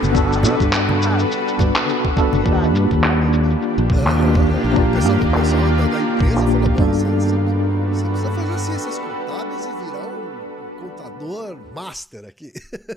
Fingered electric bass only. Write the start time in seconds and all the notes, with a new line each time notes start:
0.03 G1
0.44 B2
0.60 G2
1.59 G2
2.34 G1
2.46 D#2
2.75 G2
2.91 D#2
3.78 A#1
4.06 D#2
4.64 A#1
5.06 G2
5.22 D#2
6.20 A#1
6.78 G2